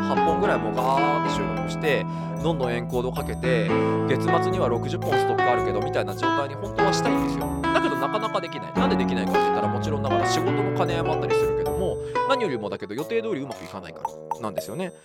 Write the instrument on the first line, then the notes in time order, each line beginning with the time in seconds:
hollow-body jazz guitar
Already playing: G2 D3 B3 D4 E4
0.15 F#2 G#4
0.43 E2 E3 G#3 D4
0.97 E4
1.25 G#3 D4
3.44 E3
3.68 A2 E3 A3 C4 E4
4.28 F#4
5.12 G4
5.38 F#4
6.23 E4
6.78 E3 G#4
7.05 C#3 E3 B3 C#4
7.64 E4
8.75 F#2 F#3 A#3 D4
9.34 G#4
9.62 G#2
10.10 F4
10.19 A#2 F#4
10.46 B2 D3 D4
11.05 F#4
11.30 A4
12.15 B4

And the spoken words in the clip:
8本ぐらいもうガーって収録して どんどんエンコードかけて 月末には60本ストックあるけどみたいな状態に本当はしたいんですよ。だけどなかなかできない。なんでできないかって言ったらもちろんながら仕事の兼ね合いもあったりするけども何よりもだけど予定通りうまくいかないからなんですよね。